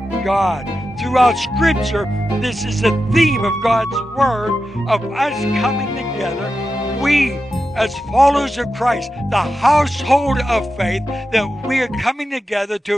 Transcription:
0.00 0.29 C2 soft
0.00 0.30 C2 soft
0.11 0.20 A#3 soft
0.11 0.20 E4 soft
0.11 0.20 C5 soft
0.11 0.38 F5 medium
0.38 0.84 G1 soft
0.38 0.84 G2 soft
0.38 0.92 G5 medium
0.65 0.74 A#3 soft
0.65 0.75 E4 soft
0.65 0.73 C5 soft
0.93 1.39 F1 soft
0.93 1.39 F2 soft
0.93 1.33 G#5 medium
1.21 1.29 G#3 soft
1.21 1.29 F4 soft
1.21 1.30 C5 soft
1.34 1.48 A#5 medium
1.48 1.93 C2 soft
1.48 1.74 G#5 medium
1.75 1.83 G#3 soft
1.75 1.83 F4 soft
1.75 1.85 C5 soft
1.75 2.02 D#5 medium
2.02 2.47 G#1 medium
2.02 2.47 G#2 medium
2.02 2.29 F5 medium
2.29 2.38 G#3 soft
2.29 2.38 F4 soft
2.29 2.38 C5 soft
2.29 2.35 G5 medium
2.56 3.02 G#1 soft
2.56 3.02 G#2 medium
2.56 2.62 G#5 medium
2.84 2.92 G#3 soft
2.84 2.92 F4 soft
2.84 2.93 C5 soft
2.84 2.90 C6 medium
3.10 3.54 A#1 medium
3.10 3.54 A#2 medium
3.10 3.91 C#6 medium
3.38 3.59 G3 soft
3.38 3.58 G4 medium
3.38 3.58 A#4 soft
3.66 4.09 A#1 medium
3.66 4.09 A#2 medium
3.93 4.13 G3 soft
3.93 4.13 G4 soft
3.93 4.13 A#4 soft
3.93 3.99 D#6 medium
4.19 4.63 A#1 medium
4.19 4.63 A#2 medium
4.19 4.25 C#6 medium
4.47 4.68 G3 soft
4.47 4.68 E4 medium
4.47 4.67 C5 soft
4.47 4.54 C6 medium
4.75 5.18 A#1 medium
4.75 5.18 A#2 medium
4.75 4.81 A#5 medium
5.01 5.23 G3 soft
5.01 5.22 E4 soft
5.01 5.22 C5 soft
5.29 5.81 G#1 soft
5.29 5.81 G#2 soft
5.29 5.82 G#3 soft
5.29 5.81 F4 soft
5.29 5.81 C5 soft
5.29 5.36 G#5 medium
5.58 5.85 G5 medium
5.85 6.40 C#2 soft
5.85 6.40 C#3 soft
5.85 5.93 A#3 soft
5.85 6.40 F4 soft
5.85 6.41 A#4 soft
5.85 6.13 F5 medium
6.13 6.41 G#3 soft
6.13 6.34 D#5 soft
6.34 6.41 F5 soft
6.41 7.31 C2 soft
6.41 7.31 C3 soft
6.41 7.33 G3 soft
6.41 7.33 G4 soft
6.41 6.92 C5 soft
6.41 6.97 E5 soft
6.96 7.04 A#4 soft
7.25 7.52 C5 soft
7.51 7.97 F1 medium
7.51 7.96 F2 medium
7.51 7.91 G#5 medium
7.51 triangle soft
7.80 8.01 G#3 soft
7.80 8.01 F4 soft
7.80 8.01 C5 soft
7.94 8.07 A#5 medium
8.08 8.52 C2 medium
8.08 8.52 C2 soft
8.08 8.34 G#5 medium
8.35 8.56 G#3 soft
8.35 8.56 F4 soft
8.35 8.56 C5 soft
8.35 8.61 D#5 soft
8.63 9.07 C2 medium
8.63 8.89 E5 soft
8.90 9.11 A#3 soft
8.90 9.11 E4 soft
8.90 9.11 C5 soft
8.90 9.16 F5 medium
9.17 9.62 G1 soft
9.17 9.62 G2 soft
9.17 9.69 G5 medium
9.45 9.66 A#3 soft
9.45 9.66 E4 soft
9.45 9.66 C5 soft
9.73 10.17 F1 medium
9.73 10.16 F2 medium
9.73 10.11 G#5 medium
10.00 10.21 C4 soft
10.00 10.21 F4 soft
10.00 10.21 C5 soft
10.14 10.27 A#5 medium
10.27 10.71 C2 medium
10.27 10.53 G#5 medium
10.53 10.75 C4 soft
10.53 10.75 F4 soft
10.53 10.76 C5 soft
10.53 10.81 D#5 medium
10.82 11.26 G#1 medium
10.82 11.26 G#2 medium
10.82 11.08 F5 soft
11.09 11.30 C4 soft
11.09 11.30 F4 soft
11.09 11.31 C5 medium
11.09 11.36 G5 medium
11.37 11.81 G#1 medium
11.37 11.81 G#2 medium
11.37 11.89 G#5 medium
11.64 11.85 C4 soft
11.64 11.85 F4 medium
11.64 11.85 C5 soft
11.92 12.00 C#2 medium
11.92 12.00 A#5 medium

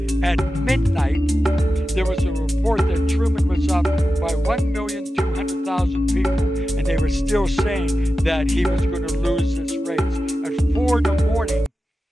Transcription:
0.00 0.88 A1 medium
0.09 0.18 C#4 loud
0.09 open hi-hat medium
0.09 cabasa medium
0.26 cabasa soft
0.38 0.53 C#5 medium
0.38 kick loud
0.38 cross-stick medium
0.38 high tom medium
0.38 cabasa soft
0.55 0.68 C#4 medium
0.55 high tom medium
0.55 cabasa soft
0.68 0.97 E4 medium
0.68 open hi-hat medium
0.68 mid tom medium
0.68 cabasa medium
0.85 mid tom medium
0.85 cabasa soft
0.98 1.82 D2 medium
0.98 1.08 D4 medium
0.98 kick medium
0.98 cabasa soft
1.15 1.28 D4 loud
1.29 1.43 A3 medium
1.29 open hi-hat medium
1.29 cabasa medium
1.45 1.58 D5 medium
1.45 cross-stick medium
1.45 cabasa soft
1.58 1.74 A4 loud
1.58 kick loud
1.58 cabasa soft
1.76 cabasa soft
1.89 2.11 A1 medium
1.89 open hi-hat medium
1.89 cabasa medium
2.05 2.17 C#5 medium
2.05 cabasa soft
2.18 2.72 A1 loud
2.18 2.28 C#4 loud
2.18 kick loud
2.18 cabasa soft
2.35 2.48 C#4 medium
2.35 cabasa soft
2.49 open hi-hat medium
2.49 cabasa medium
2.66 cabasa soft
2.78 3.32 D2 loud
2.78 2.94 A4 loud
2.78 kick loud
2.78 cross-stick medium
2.78 cabasa soft
2.95 3.08 C#4 medium
2.95 cabasa soft
3.09 open hi-hat medium
3.09 cabasa medium
3.26 cabasa soft
3.38 4.22 D2 medium
3.38 3.48 D4 medium
3.38 kick loud
3.38 cabasa soft
3.55 3.68 D4 loud
3.69 3.83 A3 medium
3.69 open hi-hat medium
3.69 cabasa medium
3.85 3.98 D5 loud
3.85 cross-stick medium
3.85 cabasa soft
3.98 4.14 A4 loud
3.98 kick loud
3.98 cabasa soft
4.16 cabasa soft
4.28 4.51 A1 medium
4.28 open hi-hat medium
4.28 cabasa medium
4.45 4.57 C#5 loud
4.45 cabasa soft
4.58 4.68 C#4 medium
4.58 kick loud
4.58 cabasa soft
4.75 4.88 C#4 medium
4.75 cabasa soft
4.89 open hi-hat medium
4.89 cabasa medium
5.06 cabasa soft
5.18 5.34 A4 medium
5.18 kick loud
5.18 cross-stick medium
5.18 cabasa soft
5.35 5.48 C#4 loud
5.35 cabasa soft
5.48 open hi-hat medium
5.48 cabasa medium
5.65 cabasa soft
5.78 6.62 A1 loud
5.78 5.88 C#4 medium
5.78 kick loud
5.78 cabasa soft
5.95 6.08 C#4 medium
6.08 6.23 A3 medium
6.08 open hi-hat medium
6.08 cabasa medium
6.25 6.38 C#5 loud
6.25 cross-stick medium
6.25 cabasa soft
6.38 6.54 A4 loud
6.38 kick loud
6.38 cabasa soft
6.56 cabasa soft
6.68 7.00 G1 medium
6.68 open hi-hat medium
6.68 cabasa medium
6.85 6.97 C#5 loud
6.85 cabasa soft
6.98 7.52 E1 loud
6.98 7.08 C#4 loud
6.98 kick loud
6.98 cabasa soft
7.15 7.28 C#4 medium
7.15 cabasa soft
7.28 open hi-hat medium
7.28 cabasa medium
7.45 cabasa soft
7.58 8.12 A1 loud
7.58 7.74 A4 loud
7.58 kick loud
7.58 cross-stick medium
7.58 cabasa soft
7.75 7.88 C#4 loud
7.75 cabasa soft
7.88 open hi-hat medium
7.88 cabasa medium
8.05 cabasa soft
8.18 9.02 A1 loud
8.18 8.28 C#4 medium
8.18 kick loud
8.18 cabasa soft
8.36 8.48 C#4 medium
8.49 8.63 A3 medium
8.49 open hi-hat medium
8.49 cabasa medium
8.65 8.78 C#5 medium
8.65 cross-stick medium
8.65 cabasa soft
8.78 8.94 A4 loud
8.78 kick loud
8.78 cabasa soft
8.95 cabasa soft
9.08 9.31 G1 medium
9.08 open hi-hat medium
9.08 cabasa medium
9.25 9.37 C#5 loud
9.25 cabasa soft
9.38 9.48 C#4 loud
9.38 kick loud
9.38 cabasa soft
9.55 9.68 C#4 medium
9.55 cabasa soft
9.68 9.78 E4 medium
9.68 open hi-hat medium
9.68 cabasa medium
9.85 9.97 A4 medium
9.85 cabasa soft
9.98 10.14 C#4 medium
9.98 kick loud
9.98 cross-stick medium
9.98 cabasa soft
10.15 10.28 C#4 medium
10.15 cabasa soft
10.28 10.44 C#4 medium
10.28 open hi-hat medium
10.28 cabasa medium
10.45 10.58 A4 medium
10.45 cabasa soft
10.58 11.42 D2 medium
10.58 10.68 D4 medium
10.58 kick loud
10.58 cabasa soft
10.75 10.88 D4 loud
10.88 11.04 A3 medium
10.88 open hi-hat medium
10.88 cabasa medium
11.05 11.18 D5 medium
11.05 cross-stick medium
11.05 cabasa soft
11.18 11.34 A4 loud
11.18 kick loud
11.18 cabasa soft
11.35 cabasa soft
11.48 11.66 A1 medium
11.48 11.66 C#5 loud
11.48 open hi-hat medium
11.48 cabasa medium

